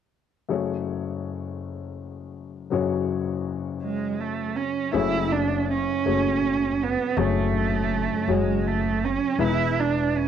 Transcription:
0.48 2.67 F#1 soft
0.48 2.67 F#2 soft
0.48 2.66 A3 soft
0.48 2.67 F#4 soft
0.48 2.67 G#4 soft
0.48 2.67 C#5 medium
2.70 4.90 F#1 medium
2.70 4.90 F#2 medium
2.70 4.89 F#3 medium
2.70 4.90 F#4 medium
2.70 4.90 G#4 medium
2.70 4.91 C#5 medium
3.83 4.21 G#3 medium
4.20 4.58 A3 medium
4.56 4.94 C#4 medium
4.93 5.83 F#1 medium
4.93 7.13 F#1 medium
4.93 7.13 F#2 soft
4.93 5.68 A3 medium
4.93 5.33 E4 medium
4.93 5.68 F#4 medium
4.93 5.68 G#4 medium
4.93 5.68 C#5 medium
5.32 5.69 D4 medium
5.70 6.85 C#4 medium
6.05 6.95 F#1 medium
6.05 6.80 A3 soft
6.05 6.80 F#4 soft
6.05 6.80 G#4 soft
6.05 6.80 C#5 medium
6.83 7.20 B3 medium
7.17 8.06 F#1 medium
7.17 9.35 F#1 soft
7.17 9.35 F#2 soft
7.17 7.91 A3 medium
7.17 8.34 A3 medium
7.17 7.91 F#4 medium
7.17 7.91 G#4 medium
7.17 7.92 C#5 medium
8.28 9.16 F#1 medium
8.28 9.02 F#3 medium
8.28 9.02 F#4 soft
8.28 9.02 G#4 soft
8.28 9.02 C#5 medium
8.32 8.69 G#3 medium
8.67 9.06 A3 medium
9.05 9.40 C#4 medium
9.38 10.27 E1 medium
9.38 10.28 E2 medium
9.38 10.28 E3 medium
9.38 10.13 G#3 medium
9.38 10.13 B3 medium
9.38 10.13 E4 medium
9.38 10.13 B4 medium
9.43 9.81 E4 medium
9.80 10.18 D4 medium
10.17 10.28 C#4 medium

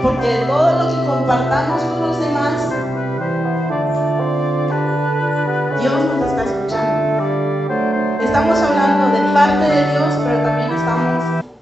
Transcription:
0.00 1.66 C3 soft
0.00 0.20 G3 medium
0.00 0.70 G4 soft
0.00 0.20 D5 soft
0.00 0.15 G5 soft
0.18 0.70 B3 medium
0.18 0.44 C5 soft
0.18 1.21 E5 soft
0.42 1.72 E5 soft
0.69 1.47 C4 medium
0.69 0.95 A4 soft
0.94 1.21 G4 soft
1.20 1.45 E4 soft
1.20 1.70 C5 soft
1.45 1.72 A3 soft
1.45 1.57 F4 soft
1.70 2.72 B2 soft
1.70 2.21 B3 medium
1.70 1.95 G4 soft
1.70 2.70 D5 soft
1.70 2.68 D5 soft
1.95 2.21 G4 soft
2.19 2.72 A3 medium
2.19 2.72 F4 soft
2.69 3.21 C3 soft
2.69 3.20 G3 medium
2.69 3.20 E4 soft
2.69 2.82 C5 soft
2.69 3.68 E5 soft
2.96 3.19 B4 soft
3.20 3.71 E3 soft
3.20 3.44 G3 medium
3.20 3.71 E4 soft
3.20 3.69 C5 soft
3.44 3.69 B3 medium
3.69 5.70 D3 medium
3.69 4.22 A3 medium
3.69 4.73 F4 soft
3.69 4.23 D5 soft
3.69 3.82 D5 medium
3.95 4.73 D5 soft
4.20 4.72 C4 medium
4.20 4.74 F5 soft
4.71 5.48 D4 medium
4.71 4.97 G4 soft
4.71 6.43 B4 medium
4.71 5.21 D5 soft
4.96 5.22 A4 medium
5.21 5.46 F4 soft
5.21 5.73 D5 soft
5.46 5.72 B3 medium
5.46 5.73 G4 soft
5.71 6.41 C#3 medium
5.71 6.03 C#4 medium
5.71 6.03 A4 soft
5.71 6.92 E5 soft
6.21 6.44 B3 medium
6.21 6.72 G4 soft
6.45 6.69 G3 medium
6.70 7.66 D3 medium
6.70 7.21 A3 medium
6.70 7.22 F4 soft
6.70 7.21 A4 medium
7.19 7.69 G3 medium
7.19 7.69 A4 soft
7.19 7.69 D5 soft
7.19 7.66 F5 medium
7.69 8.18 F#3 medium
7.69 8.13 A3 medium
7.69 7.94 D4 soft
7.69 7.92 C5 medium
7.69 7.94 D5 medium
7.93 8.19 D4 soft
7.93 8.18 C5 soft
7.93 8.19 D5 soft
8.18 8.63 A3 medium
8.18 8.69 A3 medium
8.18 8.44 D4 soft
8.18 8.43 C5 medium
8.18 8.45 D5 soft
8.44 8.69 D4 soft
8.44 8.68 C5 soft
8.44 8.70 D5 soft
8.69 9.13 G3 medium
8.69 9.42 D4 medium
8.69 8.94 D4 medium
8.69 8.94 B4 medium
8.69 8.95 D5 soft
8.95 9.18 D4 medium
8.95 9.19 B4 soft
8.95 9.19 D5 soft
9.19 9.63 G3 medium
9.19 9.43 D4 soft
9.19 9.44 B4 soft
9.19 9.43 D5 soft
9.44 9.70 B3 medium
9.44 9.68 D4 soft
9.44 9.68 B4 soft
9.44 9.68 D5 soft
9.67 10.12 D3 medium
9.67 10.19 F#3 medium
9.67 9.93 D4 medium
9.67 9.92 A4 medium
9.67 9.93 D5 medium
9.93 10.18 D4 soft
9.93 10.17 A4 soft
9.93 10.19 D5 soft
10.17 10.63 D3 medium
10.17 10.68 A3 medium
10.17 10.43 D4 soft
10.17 10.43 A4 soft
10.17 10.44 D5 soft
10.43 10.69 D4 soft
10.43 10.69 A4 soft
10.43 10.70 D5 soft
10.69 11.13 E3 medium
10.69 11.41 E4 medium
10.69 10.94 E4 soft
10.69 10.94 G4 soft
10.69 10.95 B4 soft
10.95 11.20 E4 soft
10.95 11.19 G4 soft
10.95 11.20 B4 soft
11.19 11.41 E3 medium
11.19 11.41 E4 soft
11.19 11.41 G4 soft
11.19 11.41 B4 soft

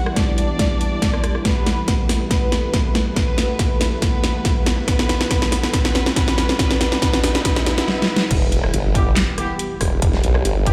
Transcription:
0.00 7.84 E3 medium
0.00 7.84 G3 medium
0.00 1.41 B3 medium
0.00 1.43 E4 medium
0.06 cross-stick medium
0.16 1.37 D4 medium
0.16 1.37 D5 loud
0.16 kick loud
0.16 snare medium
0.16 closed hi-hat medium
0.38 closed hi-hat medium
0.59 kick loud
0.59 snare medium
0.59 closed hi-hat medium
0.81 closed hi-hat soft
1.02 kick loud
1.02 snare medium
1.02 closed hi-hat medium
1.14 cross-stick medium
1.24 cross-stick medium
1.24 closed hi-hat medium
1.35 cross-stick medium
1.45 7.84 A3 medium
1.45 2.01 B3 medium
1.45 2.01 B4 medium
1.45 7.86 B4 medium
1.45 kick medium
1.45 snare medium
1.45 closed hi-hat medium
1.45 riser medium
1.66 snare medium
1.66 closed hi-hat medium
1.88 kick loud
1.88 snare medium
1.88 closed hi-hat medium
2.09 snare medium
2.09 open hi-hat loud
2.31 2.87 B3 medium
2.31 2.87 B4 medium
2.31 kick loud
2.31 snare medium
2.31 closed hi-hat medium
2.52 snare medium
2.52 closed hi-hat soft
2.74 kick loud
2.74 snare medium
2.74 closed hi-hat medium
2.95 snare medium
2.95 closed hi-hat medium
3.16 3.73 B3 medium
3.16 3.73 B4 loud
3.16 kick loud
3.16 snare medium
3.16 closed hi-hat medium
3.38 snare medium
3.38 closed hi-hat medium
3.59 kick loud
3.59 snare medium
3.59 closed hi-hat medium
3.81 snare medium
3.81 open hi-hat loud
4.02 4.58 B3 medium
4.02 4.58 B4 loud
4.02 kick loud
4.02 snare medium
4.02 closed hi-hat medium
4.24 snare medium
4.24 closed hi-hat soft
4.45 kick loud
4.45 snare medium
4.45 closed hi-hat medium
4.66 snare medium
4.66 closed hi-hat medium
4.88 5.29 B3 medium
4.88 5.29 B4 loud
4.88 kick loud
4.88 snare medium
4.88 closed hi-hat medium
4.99 snare medium
5.09 snare loud
5.09 closed hi-hat medium
5.21 snare medium
5.31 5.72 B3 medium
5.31 5.72 B4 loud
5.31 kick loud
5.31 snare loud
5.31 closed hi-hat medium
5.42 snare medium
5.52 snare loud
5.52 open hi-hat loud
5.63 snare medium
5.74 6.15 B3 medium
5.74 6.15 B4 loud
5.74 kick loud
5.74 snare loud
5.74 closed hi-hat medium
5.85 snare medium
5.95 snare loud
5.95 closed hi-hat medium
6.06 snare medium
6.16 6.58 B3 medium
6.16 6.58 B4 loud
6.16 kick loud
6.16 snare loud
6.16 closed hi-hat medium
6.28 snare medium
6.38 snare loud
6.38 closed hi-hat medium
6.49 snare medium
6.59 6.79 B3 medium
6.59 6.79 B4 loud
6.59 kick loud
6.59 snare loud
6.59 closed hi-hat medium
6.71 snare medium
6.81 7.01 B3 medium
6.81 7.01 B4 loud
6.81 snare loud
6.81 closed hi-hat medium
6.92 snare medium
7.02 7.22 B3 medium
7.02 7.22 B4 loud
7.02 kick loud
7.02 snare loud
7.02 closed hi-hat medium
7.13 snare medium
7.23 7.43 B3 medium
7.23 7.43 B4 loud
7.23 snare loud
7.23 open hi-hat loud
7.35 snare medium
7.45 7.65 B3 medium
7.45 7.65 B4 loud
7.45 kick loud
7.45 snare loud
7.45 closed hi-hat medium
7.56 snare medium
7.66 7.86 B3 medium
7.66 7.86 B4 loud
7.66 snare loud
7.66 closed hi-hat medium
7.78 snare loud
7.88 8.08 B3 medium
7.88 8.08 B4 loud
7.88 snare medium
8.02 snare medium
8.09 8.29 B3 medium
8.09 8.29 B4 loud
8.16 snare loud
8.31 8.72 E1 medium
8.31 10.72 E3 medium
8.31 10.72 G3 medium
8.31 10.72 B3 medium
8.31 10.72 G4 medium
8.31 kick loud
8.31 closed hi-hat medium
8.31 crash loud
8.31 impact medium
8.52 closed hi-hat medium
8.64 cross-stick medium
8.74 9.15 G1 loud
8.74 closed hi-hat medium
8.95 9.07 B3 medium
8.95 9.07 E4 medium
8.95 9.07 G4 medium
8.95 kick loud
8.95 closed hi-hat medium
9.16 snare loud
9.16 clap medium
9.16 closed hi-hat medium
9.38 9.57 B3 medium
9.38 9.57 E4 medium
9.38 9.57 G4 medium
9.38 cross-stick medium
9.38 closed hi-hat medium
9.59 closed hi-hat medium
9.81 10.22 E1 loud
9.81 kick medium
9.81 cross-stick medium
9.81 open hi-hat loud
10.02 kick loud
10.02 closed hi-hat medium
10.13 snare soft
10.24 10.43 B1 medium
10.24 closed hi-hat medium
10.35 cross-stick medium
10.45 10.72 G1 loud
10.45 closed hi-hat medium
10.66 10.72 B3 medium
10.66 10.72 E4 medium
10.66 10.72 G4 medium
10.66 kick loud
10.66 closed hi-hat medium

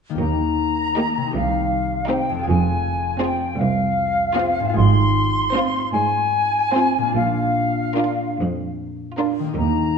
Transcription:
0.10 1.38 D#3 soft
0.10 1.35 A#3 soft
0.10 1.25 D#4 soft
0.15 0.93 D#2 soft
0.15 1.30 G4 soft
0.19 1.14 D#2 soft
0.19 1.31 A#5 soft
0.97 1.26 A#3 soft
0.97 1.25 D#4 soft
0.97 1.25 G4 soft
1.17 2.42 C3 soft
1.22 2.33 C4 soft
1.26 2.46 D#4 soft
1.31 2.49 G4 soft
1.35 2.27 C2 soft
1.35 2.07 C2 soft
1.35 2.11 F5 soft
2.10 2.39 C4 soft
2.10 2.38 D#4 soft
2.10 2.38 G4 soft
2.10 2.48 G5 soft
2.29 4.72 F2 soft
2.34 4.63 C4 soft
2.39 4.68 F4 soft
2.43 4.72 G#4 soft
2.48 3.17 F1 soft
2.48 3.37 F2 soft
2.48 3.19 G#5 soft
3.20 3.48 C4 soft
3.20 3.48 F4 soft
3.20 3.48 G#4 soft
3.20 3.58 G5 soft
3.57 4.56 C2 soft
3.57 4.78 F5 medium
4.36 4.68 C4 soft
4.36 4.68 F4 soft
4.36 4.67 G#4 soft
4.60 7.10 G#2 soft
4.65 7.12 C4 soft
4.69 7.10 F4 soft
4.73 5.51 G#1 soft
4.73 7.16 G#4 soft
4.77 5.72 G#2 medium
4.77 5.91 C6 medium
5.54 5.83 C4 soft
5.54 5.84 F4 soft
5.54 5.83 C5 soft
5.92 6.93 G#2 soft
5.92 7.12 G#5 medium
6.73 7.05 C4 soft
6.73 7.05 F4 soft
6.73 7.04 C5 soft
6.98 9.52 A#2 soft
7.02 9.43 A#3 soft
7.07 9.56 D4 soft
7.11 7.94 A#1 soft
7.11 9.58 F4 soft
7.16 8.17 A#2 soft
7.16 8.39 F5 soft
7.97 8.28 D4 soft
7.97 8.28 F4 soft
7.97 8.28 A#4 soft
8.39 9.36 F2 soft
9.18 9.48 D4 soft
9.18 9.47 F4 soft
9.18 9.47 A#4 soft
9.39 9.97 D#3 soft
9.44 9.97 A#3 soft
9.48 9.97 D#4 soft
9.53 9.97 D#2 soft
9.53 9.97 G4 soft
9.53 9.97 A#5 soft
9.57 9.97 D#2 soft

